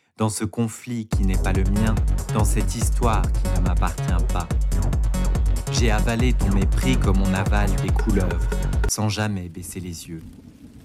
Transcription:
1.12 1.18 F#2 medium
1.12 kick loud
1.12 closed hi-hat medium
1.23 closed hi-hat medium
1.34 1.42 F#1 loud
1.34 1.46 E2 medium
1.34 open hi-hat loud
1.44 1.52 F#1 loud
1.44 1.50 C#3 loud
1.44 closed hi-hat medium
1.55 kick loud
1.55 closed hi-hat medium
1.65 1.69 A2 loud
1.65 closed hi-hat medium
1.76 1.84 F#1 loud
1.76 1.88 F#3 loud
1.76 open hi-hat loud
1.86 1.95 F#1 medium
1.86 1.90 F#2 medium
1.86 closed hi-hat medium
1.97 2.03 F#2 medium
1.97 kick loud
1.97 closed hi-hat medium
2.07 2.16 F#1 medium
2.07 2.13 F#2 loud
2.07 closed hi-hat medium
2.18 2.22 E2 medium
2.18 open hi-hat loud
2.29 2.41 C#3 loud
2.29 closed hi-hat medium
2.39 2.51 F#2 medium
2.39 kick loud
2.39 closed hi-hat medium
2.50 2.56 C#3 medium
2.50 closed hi-hat medium
2.60 2.69 F#1 medium
2.60 2.64 F#3 loud
2.60 open hi-hat loud
2.71 closed hi-hat medium
2.81 2.87 F#2 loud
2.81 kick loud
2.81 closed hi-hat medium
2.92 closed hi-hat medium
3.02 3.11 F#1 loud
3.02 3.15 E2 medium
3.02 kick medium
3.02 open hi-hat loud
3.13 3.21 F#1 loud
3.13 3.19 C#3 loud
3.13 closed hi-hat medium
3.24 kick loud
3.24 closed hi-hat medium
3.34 3.38 A2 loud
3.34 closed hi-hat medium
3.45 3.53 F#1 medium
3.45 3.57 F#3 loud
3.45 open hi-hat loud
3.56 3.64 F#1 medium
3.56 3.59 F#2 medium
3.56 closed hi-hat medium
3.66 3.72 F#2 medium
3.66 kick loud
3.66 closed hi-hat medium
3.77 3.85 F#1 medium
3.77 3.83 F#2 loud
3.77 closed hi-hat medium
3.87 3.91 E2 medium
3.87 open hi-hat loud
3.98 4.10 C#3 loud
3.98 closed hi-hat medium
4.08 4.20 F#2 medium
4.08 kick loud
4.08 closed hi-hat medium
4.19 4.25 C#3 medium
4.19 closed hi-hat medium
4.29 4.38 F#1 medium
4.29 4.33 F#3 medium
4.29 open hi-hat loud
4.40 closed hi-hat medium
4.51 4.56 F#2 loud
4.51 kick loud
4.51 closed hi-hat medium
4.61 closed hi-hat medium
4.72 4.80 F#1 medium
4.72 4.84 E2 medium
4.72 open hi-hat loud
4.82 4.90 F#1 loud
4.82 4.88 C#3 loud
4.82 closed hi-hat medium
4.93 kick loud
4.93 closed hi-hat medium
5.04 5.07 A2 loud
5.04 closed hi-hat medium
5.14 5.22 F#1 medium
5.14 5.26 F#3 loud
5.14 open hi-hat loud
5.25 5.33 F#1 medium
5.25 5.28 F#2 medium
5.25 closed hi-hat medium
5.35 5.41 F#2 medium
5.35 kick loud
5.35 closed hi-hat medium
5.46 5.54 F#1 loud
5.46 5.51 F#2 loud
5.46 closed hi-hat soft
5.56 5.60 E2 medium
5.56 open hi-hat loud
5.67 5.79 C#3 loud
5.67 closed hi-hat medium
5.77 5.89 F#2 medium
5.77 kick loud
5.77 closed hi-hat medium
5.88 5.94 C#3 medium
5.88 closed hi-hat medium
5.98 6.07 F#1 medium
5.98 6.02 F#3 loud
5.98 open hi-hat loud
6.09 closed hi-hat soft
6.19 6.25 F#2 loud
6.19 kick loud
6.19 closed hi-hat medium
6.30 closed hi-hat medium
6.40 6.49 F#1 loud
6.40 6.53 E2 medium
6.40 kick medium
6.40 open hi-hat loud
6.51 6.59 F#1 medium
6.51 6.57 C#3 loud
6.51 closed hi-hat medium
6.62 kick loud
6.62 closed hi-hat medium
6.72 6.76 A2 loud
6.72 closed hi-hat medium
6.83 6.91 F#1 medium
6.83 6.95 F#3 loud
6.83 open hi-hat loud
6.93 7.02 F#1 loud
6.93 6.97 F#2 medium
6.93 closed hi-hat medium
7.04 7.10 F#2 loud
7.04 kick loud
7.04 closed hi-hat medium
7.15 7.23 F#1 loud
7.15 7.20 F#2 loud
7.15 closed hi-hat soft
7.25 7.37 F#3 medium
7.25 open hi-hat loud
7.36 7.44 F#2 medium
7.36 closed hi-hat soft
7.46 7.58 F#2 medium
7.46 kick loud
7.46 closed hi-hat medium
7.57 7.66 F#3 loud
7.57 closed hi-hat soft
7.67 7.76 F#1 medium
7.67 7.76 F#2 medium
7.67 open hi-hat loud
7.78 7.84 C#3 loud
7.78 closed hi-hat medium
7.88 7.94 F#2 loud
7.88 kick loud
7.88 closed hi-hat medium
7.99 cross-stick medium
7.99 closed hi-hat soft
8.10 8.18 F#1 loud
8.10 8.22 E2 medium
8.10 open hi-hat loud
8.20 8.28 F#1 medium
8.20 8.26 C#3 loud
8.20 closed hi-hat medium
8.31 kick loud
8.31 cross-stick loud
8.31 closed hi-hat medium
8.41 8.45 A2 loud
8.41 closed hi-hat soft
8.52 8.60 F#1 loud
8.52 8.64 F#3 loud
8.52 cross-stick medium
8.52 open hi-hat loud
8.62 8.71 F#1 medium
8.62 8.66 F#2 medium
8.62 closed hi-hat soft
8.73 8.79 F#2 loud
8.73 kick loud
8.73 closed hi-hat medium
8.84 8.89 F#1 loud
8.84 8.89 F#2 loud
8.84 cross-stick medium
8.84 closed hi-hat medium

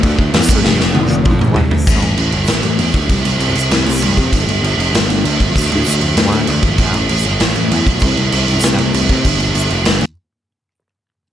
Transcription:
0.03 0.16 D2 loud
0.03 kick loud
0.03 crash medium
0.19 0.31 D2 medium
0.19 kick medium
0.34 0.46 E2 loud
0.34 snare loud
0.34 crash medium
0.48 0.62 F1 medium
0.48 kick loud
0.48 crash loud
0.64 0.77 F1 loud
0.64 snare medium
0.80 0.92 F1 medium
0.80 snare medium
0.95 1.08 F1 medium
0.95 high tom medium
1.10 1.23 F1 medium
1.10 high tom medium
1.25 1.38 F2 loud
1.25 kick loud
1.25 mid tom loud
1.41 1.54 A1 medium
1.41 mid tom medium
1.56 1.68 C2 loud
1.56 floor tom loud
1.71 1.84 D2 medium
1.71 floor tom loud
1.87 2.01 A1 medium
1.87 kick loud
1.87 crash loud
1.87 crash medium
2.02 2.16 A1 medium
2.02 crash medium
2.17 2.32 A1 medium
2.17 crash medium
2.32 2.48 G1 medium
2.32 crash medium
2.48 2.63 A1 medium
2.48 snare loud
2.48 crash medium
2.63 2.78 A1 medium
2.63 crash medium
2.79 2.94 E2 medium
2.79 crash medium
2.94 3.09 D2 medium
2.94 kick medium
2.94 crash medium
3.09 3.24 C2 medium
3.09 kick loud
3.09 crash medium
3.25 3.39 C2 medium
3.25 crash medium
3.40 3.55 C2 medium
3.40 crash medium
3.55 3.70 C2 medium
3.55 crash medium
3.71 3.86 C2 medium
3.71 snare loud
3.71 crash medium
3.86 4.02 C2 medium
3.86 crash medium
4.02 4.17 C2 loud
4.02 crash medium
4.17 4.32 C3 medium
4.17 kick medium
4.17 crash medium
4.32 4.47 G1 medium
4.32 kick loud
4.32 crash medium
4.47 4.62 G1 medium
4.47 crash medium
4.62 4.77 G1 medium
4.62 crash medium
4.78 4.92 F1 medium
4.78 crash medium
4.93 5.08 G1 medium
4.93 snare loud
4.93 crash medium
5.09 5.24 G1 medium
5.09 crash medium
5.24 5.39 D2 loud
5.24 crash medium
5.40 5.55 G1 medium
5.40 kick medium
5.40 crash medium
5.56 5.71 D2 loud
5.56 kick loud
5.56 crash medium
5.72 5.86 D2 medium
5.72 crash medium
5.86 6.02 D2 medium
5.86 crash medium
6.01 6.17 D2 medium
6.01 crash medium
6.17 6.32 D2 medium
6.17 snare loud
6.17 crash medium
6.32 6.47 D2 medium
6.32 crash medium
6.47 6.62 D2 loud
6.47 crash medium
6.63 6.78 G#1 medium
6.63 kick medium
6.63 crash medium
6.78 6.93 A1 loud
6.78 kick loud
6.78 crash medium
6.94 7.09 A1 medium
6.94 crash medium
7.09 7.24 A1 medium
7.09 crash medium
7.25 7.40 G1 medium
7.25 crash medium
7.40 7.55 A1 medium
7.40 snare loud
7.40 crash medium
7.56 7.71 A1 medium
7.56 crash medium
7.72 7.86 E2 loud
7.72 crash medium
7.86 8.01 B1 medium
7.86 kick medium
7.86 crash medium
8.02 8.17 C2 loud
8.02 kick loud
8.02 crash medium
8.17 8.32 C2 medium
8.17 crash medium
8.32 8.47 C2 medium
8.32 crash medium
8.48 8.62 C2 medium
8.48 crash medium
8.63 8.78 C2 loud
8.63 snare loud
8.63 crash medium
8.79 8.93 C2 medium
8.79 crash medium
8.94 9.09 C2 loud
8.94 crash medium
9.09 9.24 C3 medium
9.09 kick medium
9.09 crash medium
9.25 9.39 G1 loud
9.25 kick loud
9.25 crash medium
9.39 9.54 G1 medium
9.39 crash medium
9.55 9.70 G1 medium
9.55 crash medium
9.70 9.86 F1 medium
9.70 crash medium
9.85 10.01 G1 loud
9.85 snare loud
9.85 crash medium
10.01 10.06 G1 medium
10.01 crash medium

